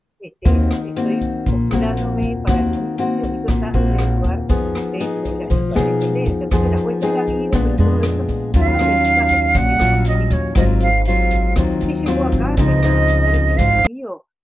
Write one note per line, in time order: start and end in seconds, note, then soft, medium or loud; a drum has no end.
0.45 0.69 D#2 medium
0.45 1.44 D#3 medium
0.45 0.78 A#3 medium
0.45 0.78 C4 soft
0.45 0.78 F#4 soft
0.45 kick medium
0.45 closed hi-hat soft
0.71 cross-stick medium
0.71 closed hi-hat soft
0.96 1.46 A#3 soft
0.96 1.47 C4 medium
0.96 1.47 F#4 medium
0.96 closed hi-hat soft
1.21 kick soft
1.21 closed hi-hat soft
1.46 1.70 A#1 medium
1.46 2.45 A#2 soft
1.46 kick medium
1.46 closed hi-hat soft
1.71 2.19 A#1 medium
1.71 2.44 A#3 medium
1.71 2.44 C4 medium
1.71 2.44 F#4 medium
1.71 cross-stick medium
1.71 closed hi-hat soft
1.97 closed hi-hat soft
2.22 2.46 D#2 medium
2.22 kick soft
2.22 closed hi-hat soft
2.47 2.71 D#2 medium
2.47 3.46 D#3 medium
2.47 2.94 A#3 medium
2.47 2.94 C4 soft
2.47 2.95 F#4 medium
2.47 kick medium
2.47 cross-stick medium
2.47 closed hi-hat soft
2.73 closed hi-hat soft
2.98 3.70 A#3 soft
2.98 3.70 C4 medium
2.98 3.70 F#4 medium
2.98 closed hi-hat soft
3.23 kick soft
3.23 closed hi-hat soft
3.48 3.72 A#1 medium
3.48 4.47 A#2 medium
3.48 kick medium
3.48 cross-stick medium
3.48 closed hi-hat soft
3.74 4.21 A#1 medium
3.74 4.46 A#3 medium
3.74 4.46 C4 medium
3.74 4.46 F#4 medium
3.74 closed hi-hat soft
3.99 cross-stick medium
3.99 closed hi-hat soft
4.24 4.48 D#2 medium
4.24 kick soft
4.24 closed hi-hat soft
4.49 4.73 F2 medium
4.49 5.48 F3 soft
4.49 4.96 B3 medium
4.49 4.96 D#4 soft
4.49 4.96 G#4 medium
4.49 kick medium
4.49 closed hi-hat soft
4.49 shaker medium
4.75 cross-stick medium
4.75 closed hi-hat soft
4.75 shaker soft
5.00 5.50 B3 medium
5.00 5.51 D#4 medium
5.00 5.51 G#4 medium
5.00 closed hi-hat soft
5.00 shaker medium
5.25 kick soft
5.25 closed hi-hat soft
5.25 shaker soft
5.50 5.74 B2 medium
5.50 6.49 F3 soft
5.50 kick medium
5.50 closed hi-hat soft
5.50 shaker medium
5.75 6.23 B2 medium
5.75 6.47 B3 medium
5.75 6.47 D#4 medium
5.75 6.48 G#4 medium
5.75 cross-stick medium
5.75 closed hi-hat soft
5.75 shaker soft
6.01 closed hi-hat soft
6.01 shaker medium
6.26 6.50 F2 medium
6.26 kick soft
6.26 closed hi-hat soft
6.26 shaker soft
6.51 6.75 F2 loud
6.51 7.50 F3 medium
6.51 6.98 B3 soft
6.51 6.99 D#4 medium
6.51 6.99 G#4 medium
6.51 kick medium
6.51 cross-stick medium
6.51 closed hi-hat soft
6.51 shaker medium
6.77 closed hi-hat soft
6.77 shaker soft
7.01 7.51 B3 soft
7.01 7.51 D#4 medium
7.01 7.51 G#4 medium
7.01 closed hi-hat soft
7.01 shaker medium
7.27 kick soft
7.27 closed hi-hat soft
7.27 shaker soft
7.53 7.76 A#1 medium
7.53 8.52 A#2 medium
7.53 7.74 G#3 soft
7.53 7.75 B3 medium
7.53 7.75 D4 medium
7.53 kick medium
7.53 cross-stick medium
7.53 closed hi-hat soft
7.53 shaker medium
7.78 8.25 F2 medium
7.78 8.50 G#3 medium
7.78 8.51 B3 medium
7.78 8.51 D4 medium
7.78 closed hi-hat soft
7.78 shaker soft
8.03 cross-stick medium
8.03 closed hi-hat soft
8.03 shaker medium
8.29 8.52 A#1 medium
8.29 kick soft
8.29 closed hi-hat soft
8.29 shaker soft
8.54 9.51 D#2 loud
8.54 9.53 D#3 medium
8.54 8.76 F#3 soft
8.54 8.76 C#4 soft
8.54 8.76 F4 medium
8.54 kick medium
8.54 closed hi-hat medium
8.54 shaker medium
8.60 9.59 F5 loud
8.79 9.77 F#3 medium
8.79 9.77 C#4 medium
8.79 9.77 F4 medium
8.79 cross-stick medium
8.79 closed hi-hat soft
8.79 shaker soft
9.04 closed hi-hat soft
9.04 shaker medium
9.29 kick soft
9.29 closed hi-hat soft
9.29 shaker soft
9.55 9.78 A#1 medium
9.55 10.54 A#2 medium
9.55 10.06 F#5 loud
9.55 kick medium
9.55 closed hi-hat medium
9.55 shaker medium
9.79 10.27 A#1 medium
9.79 10.52 F#3 medium
9.79 10.52 C#4 medium
9.79 10.52 F4 medium
9.79 cross-stick medium
9.79 closed hi-hat soft
9.79 shaker soft
10.05 10.34 D#5 medium
10.05 closed hi-hat soft
10.05 shaker medium
10.30 10.54 D#2 medium
10.30 10.57 C#5 medium
10.30 kick soft
10.30 closed hi-hat soft
10.30 shaker soft
10.55 11.53 G#1 loud
10.55 11.55 G#2 medium
10.55 10.89 F#3 medium
10.55 10.89 C4 medium
10.55 10.89 F4 medium
10.55 10.64 D#5 medium
10.55 kick medium
10.55 cross-stick medium
10.55 closed hi-hat medium
10.55 shaker medium
10.80 11.05 F5 medium
10.80 closed hi-hat soft
10.80 shaker soft
11.05 11.53 F#3 medium
11.05 11.54 C4 soft
11.05 11.54 F4 medium
11.05 11.53 F5 medium
11.05 closed hi-hat soft
11.05 shaker medium
11.31 kick soft
11.31 closed hi-hat soft
11.31 shaker soft
11.56 11.80 D#2 medium
11.56 12.55 D#3 medium
11.56 12.04 F#3 medium
11.56 12.04 C4 medium
11.56 12.04 F4 medium
11.56 kick medium
11.56 cross-stick medium
11.56 closed hi-hat soft
11.56 shaker medium
11.81 12.29 D#2 medium
11.81 closed hi-hat soft
11.81 shaker soft
12.06 12.56 F#3 medium
12.06 12.56 C4 medium
12.06 12.56 F4 medium
12.06 cross-stick medium
12.06 closed hi-hat soft
12.06 shaker medium
12.32 12.56 G#1 medium
12.32 kick soft
12.32 closed hi-hat soft
12.32 shaker soft
12.57 13.55 C#2 loud
12.57 13.57 C#3 medium
12.57 12.80 F3 soft
12.57 12.80 C4 medium
12.57 12.80 D#4 medium
12.57 13.59 D#5 loud
12.57 kick medium
12.57 closed hi-hat medium
12.57 shaker medium
12.83 13.81 F3 medium
12.83 13.81 C4 medium
12.83 13.81 D#4 medium
12.83 cross-stick medium
12.83 closed hi-hat soft
12.83 shaker soft
13.08 closed hi-hat soft
13.08 shaker medium
13.33 kick soft
13.33 closed hi-hat soft
13.33 shaker soft
13.57 13.82 G#1 loud
13.57 13.87 G#2 medium
13.57 13.87 F5 loud
13.57 kick medium
13.57 closed hi-hat medium
13.57 shaker medium